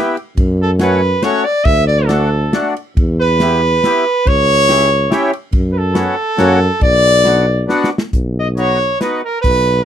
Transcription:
0.00 0.16 B3 medium
0.00 0.16 E4 medium
0.00 0.16 G4 medium
0.00 0.16 B4 medium
0.17 ride soft
0.37 1.21 F#2 medium
0.37 kick medium
0.37 ride medium
0.62 0.71 A4 medium
0.79 1.01 A3 medium
0.79 1.01 C#4 medium
0.79 1.01 F#4 medium
0.79 1.25 B4 loud
0.79 snare medium
0.79 ride medium
1.22 1.44 A3 medium
1.22 1.44 C#4 medium
1.22 1.44 F#4 medium
1.22 1.46 C#5 loud
1.22 snare medium
1.22 ride soft
1.44 1.66 D5 loud
1.65 2.50 D2 medium
1.65 1.87 E5 loud
1.65 kick medium
1.65 ride soft
1.87 2.07 D5 loud
2.06 2.29 A3 medium
2.06 2.29 D4 soft
2.06 2.30 F#4 medium
2.06 2.75 A4 medium
2.06 snare medium
2.06 ride soft
2.52 2.74 A3 medium
2.52 2.74 D4 medium
2.52 2.75 F#4 medium
2.52 snare medium
2.52 ride soft
2.76 ride soft
2.97 3.81 E2 medium
2.97 kick medium
2.97 ride soft
3.19 4.29 B4 loud
3.40 3.61 B3 medium
3.40 3.61 E4 soft
3.40 3.62 G4 medium
3.40 snare medium
3.40 ride soft
3.84 4.04 B3 medium
3.84 4.05 E4 medium
3.84 4.05 G4 medium
3.84 snare medium
3.84 ride soft
4.26 5.09 C#2 medium
4.26 5.34 C#5 loud
4.26 kick medium
4.26 ride soft
4.69 4.89 C#4 medium
4.69 4.89 E4 soft
4.69 4.89 G4 medium
4.69 snare medium
4.69 ride soft
5.10 5.31 C#4 medium
5.10 5.31 E4 medium
5.10 5.31 G4 loud
5.10 snare medium
5.10 ride soft
5.33 ride soft
5.52 6.09 F#2 medium
5.52 kick medium
5.52 ride soft
5.72 5.79 B4 medium
5.78 6.82 A4 loud
5.94 6.15 B3 medium
5.94 6.15 C#4 medium
5.94 6.15 F#4 medium
5.94 snare medium
5.94 ride soft
6.38 6.67 F#2 loud
6.38 6.59 A#3 medium
6.38 6.59 C#4 medium
6.38 6.59 F#4 medium
6.38 snare medium
6.38 ride soft
6.81 7.67 B1 medium
6.81 7.66 D5 loud
6.81 kick medium
6.81 ride soft
7.24 7.45 B3 medium
7.24 7.46 D4 soft
7.24 7.46 F#4 medium
7.24 snare medium
7.24 ride soft
7.68 7.89 B3 medium
7.68 7.90 D4 medium
7.68 7.90 F#4 loud
7.68 snare soft
7.84 snare medium
7.98 snare medium
8.13 8.98 B1 medium
8.13 kick medium
8.13 closed hi-hat soft
8.39 8.48 D#5 medium
8.57 8.78 B3 soft
8.57 8.78 D#4 soft
8.57 8.78 F#4 medium
8.57 8.98 C#5 loud
8.57 closed hi-hat soft
9.00 9.21 B3 medium
9.00 9.21 D#4 medium
9.00 9.22 F#4 medium
9.00 9.22 B4 medium
9.00 snare medium
9.00 closed hi-hat soft
9.25 9.41 A#4 medium
9.42 9.85 B1 medium
9.42 9.85 B4 loud
9.42 kick medium
9.42 closed hi-hat soft

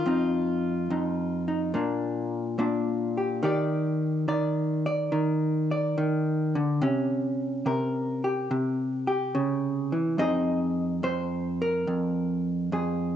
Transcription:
0.00 3.43 F4 medium
0.06 0.89 F2 medium
0.06 1.72 C4 soft
0.06 0.90 D#4 soft
0.90 1.75 F2 medium
0.90 1.47 D#4 soft
1.48 1.72 D#4 soft
1.74 2.57 A#2 medium
1.74 3.42 A#3 soft
1.74 2.58 D4 soft
2.59 3.43 A#2 medium
2.59 3.41 D4 soft
3.17 3.44 G4 soft
3.43 4.27 D#3 medium
3.43 6.78 G4 medium
3.43 4.27 D5 medium
4.28 5.11 D#3 medium
4.28 4.85 D5 medium
4.86 5.70 D5 medium
5.12 5.97 D#3 medium
5.71 6.79 D5 medium
5.98 6.54 D#3 medium
6.55 6.82 D3 medium
6.82 7.65 C3 medium
6.82 10.17 C#4 medium
7.66 8.50 C3 medium
7.66 9.07 A#4 medium
8.24 9.06 G4 medium
8.51 10.16 C3 medium
9.07 10.16 G4 medium
9.35 9.92 C#3 medium
9.92 10.18 E3 medium
10.18 11.02 F2 medium
10.18 13.15 C4 soft
10.18 13.15 D#4 soft
10.18 11.61 G#4 soft
10.18 11.03 D#5 medium
11.03 11.86 F2 medium
11.03 12.45 C5 medium
11.62 12.73 A#4 medium
11.87 12.71 F2 medium
12.72 13.15 F2 medium
12.72 13.15 G#4 soft

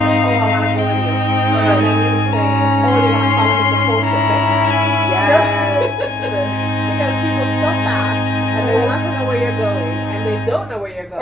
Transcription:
0.00 5.74 G#2 soft
0.00 0.78 C4 soft
0.00 0.77 D#4 soft
0.00 0.80 F5 medium
0.76 2.33 C4 soft
0.76 2.31 D#4 soft
0.76 1.82 G5 medium
1.80 2.35 G#5 medium
2.31 4.00 C#4 soft
2.31 4.03 C#4 soft
2.31 2.89 A#5 medium
2.88 4.04 C6 medium
4.03 5.74 C#4 soft
4.03 5.74 E4 medium
4.03 4.72 A#5 medium
4.70 6.07 G#5 medium
6.07 10.39 G#2 soft
6.07 10.38 C4 soft
6.07 10.37 D#4 soft
6.07 10.38 G#5 soft

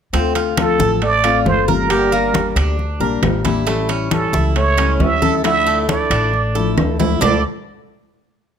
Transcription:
0.13 0.76 D2 medium
0.13 0.56 D3 medium
0.13 0.57 A3 medium
0.13 0.35 C4 medium
0.13 0.57 C4 medium
0.13 0.57 F4 medium
0.13 high conga soft
0.13 high timbale medium
0.35 0.78 F4 medium
0.35 high conga soft
0.35 high timbale medium
0.57 1.00 D3 soft
0.57 0.99 F3 medium
0.57 1.01 A3 medium
0.57 1.01 C4 medium
0.57 1.01 F4 medium
0.57 1.00 A4 medium
0.57 high conga medium
0.57 high timbale medium
0.57 low timbale medium
0.57 claves medium
0.79 1.42 A1 medium
0.79 1.23 A4 medium
0.79 high conga medium
1.02 1.43 A3 medium
1.02 1.49 D5 loud
1.02 muted steel-string acoustic guitar stroke medium
1.02 high conga soft
1.02 high timbale medium
1.24 1.45 A3 soft
1.24 1.45 C4 medium
1.24 1.45 F4 medium
1.24 1.67 F4 medium
1.24 high conga soft
1.24 high timbale medium
1.24 claves medium
1.45 2.50 G1 medium
1.45 1.67 D3 soft
1.45 1.68 A3 soft
1.45 1.68 C4 medium
1.45 1.67 F4 soft
1.45 1.71 C5 medium
1.45 high conga medium
1.45 low timbale medium
1.68 2.57 G3 medium
1.68 1.90 A3 soft
1.68 1.90 C4 medium
1.68 1.89 F4 medium
1.68 1.90 A#4 medium
1.68 2.57 A#4 medium
1.68 high conga medium
1.90 2.33 D3 medium
1.90 2.33 G3 medium
1.90 2.34 A#3 medium
1.90 2.34 D4 medium
1.90 2.12 G4 medium
1.90 2.34 G4 medium
1.90 high timbale medium
1.90 claves medium
2.12 2.55 A#3 medium
2.12 high conga soft
2.34 2.78 G3 soft
2.34 2.78 A#3 medium
2.34 2.78 D4 medium
2.34 2.78 G4 medium
2.34 high conga medium
2.34 high timbale medium
2.34 low timbale medium
2.56 2.97 D2 loud
2.56 2.99 D4 medium
2.56 high conga soft
2.56 high timbale medium
2.56 claves medium
2.79 muted steel-string acoustic guitar stroke medium
2.79 high conga soft
3.00 3.21 A#1 medium
3.00 3.21 G3 medium
3.00 3.21 A#3 medium
3.00 3.22 D4 medium
3.00 3.22 G4 medium
3.00 3.44 A#4 medium
3.00 high conga soft
3.22 4.27 A1 medium
3.22 3.44 G3 soft
3.22 3.44 A#3 medium
3.22 3.44 D4 soft
3.22 3.43 G4 medium
3.22 high conga medium
3.22 high timbale medium
3.22 low timbale medium
3.22 claves medium
3.44 3.66 G3 medium
3.44 3.66 A#3 medium
3.44 3.66 D4 medium
3.44 3.66 E4 medium
3.44 3.66 G4 medium
3.44 high conga medium
3.44 high timbale medium
3.66 4.09 E3 medium
3.66 4.10 G3 medium
3.66 3.88 A3 medium
3.66 4.11 C#4 medium
3.66 4.11 E4 medium
3.66 high conga soft
3.66 high timbale medium
3.89 4.32 C#4 medium
3.89 high conga soft
3.89 high timbale medium
4.11 4.54 E3 medium
4.11 4.55 G3 medium
4.11 4.55 C#4 medium
4.11 4.55 E4 medium
4.11 4.53 A4 medium
4.11 high conga medium
4.11 high timbale medium
4.11 low timbale soft
4.11 claves medium
4.33 4.96 C#2 medium
4.33 4.76 E4 medium
4.33 high conga medium
4.55 5.00 A3 medium
4.55 5.03 C#5 loud
4.55 muted steel-string acoustic guitar stroke medium
4.55 high conga soft
4.55 high timbale medium
4.77 4.99 G3 medium
4.77 5.21 C#4 medium
4.77 4.99 C#4 medium
4.77 4.99 E4 medium
4.77 high conga soft
4.77 high timbale medium
4.77 claves medium
4.99 6.04 D2 medium
4.99 5.21 E3 medium
4.99 5.21 G3 soft
4.99 5.21 C#4 medium
4.99 5.20 E4 medium
4.99 5.45 E5 loud
4.99 high conga medium
4.99 low timbale medium
5.21 5.44 G3 medium
5.21 5.43 C#4 medium
5.21 5.43 E4 medium
5.21 5.44 A4 medium
5.21 high conga medium
5.43 5.87 D3 medium
5.43 5.87 F3 medium
5.43 5.88 A3 medium
5.43 5.88 D4 medium
5.43 5.66 E4 medium
5.43 5.88 E4 medium
5.43 5.86 E5 loud
5.43 high conga soft
5.43 high timbale medium
5.43 claves medium
5.67 6.10 A3 medium
5.67 high conga soft
5.88 6.32 F3 medium
5.88 6.32 A3 soft
5.88 6.32 D4 medium
5.88 6.32 E4 medium
5.88 6.74 D5 medium
5.88 high conga loud
5.88 high timbale medium
5.88 low timbale medium
6.10 6.73 A1 medium
6.10 6.54 D4 medium
6.10 high conga soft
6.10 high timbale medium
6.10 claves medium
6.33 muted steel-string acoustic guitar stroke medium
6.33 high conga soft
6.55 6.76 F3 medium
6.55 6.77 A3 medium
6.55 6.77 D4 medium
6.55 6.77 E4 medium
6.55 6.98 A4 medium
6.55 high conga soft
6.77 7.17 D2 medium
6.77 6.99 F3 soft
6.77 6.99 A3 soft
6.77 6.99 D4 soft
6.77 6.98 E4 medium
6.77 high conga medium
6.77 high timbale medium
6.77 claves medium
6.99 7.21 F3 medium
6.99 7.21 A3 medium
6.99 7.21 D4 medium
6.99 7.21 E4 medium
6.99 high conga medium
6.99 low timbale medium
7.21 7.43 D2 medium
7.21 7.40 D3 medium
7.21 7.40 F3 medium
7.21 7.40 A3 medium
7.21 7.42 D4 medium
7.21 7.40 D4 medium
7.21 7.40 E4 medium
7.21 7.42 A4 medium
7.21 7.43 D5 medium
7.21 low conga medium
7.21 low timbale loud
7.21 claves medium

